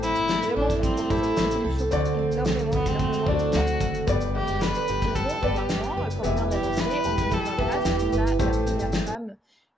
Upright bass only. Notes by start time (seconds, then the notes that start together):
0.16 G1
0.56 A1
1.11 A1
1.38 A1
1.65 C2
1.92 D2
2.33 C2
2.73 D2
3.27 D2
3.54 D2
3.81 F#1
4.08 G1
4.49 F#1
4.89 G1
5.43 G1
5.70 G1
5.96 F#1
6.23 E1
6.64 F#1
7.05 E1
7.59 E1
7.85 E1
8.13 G1
8.40 A1
8.80 G1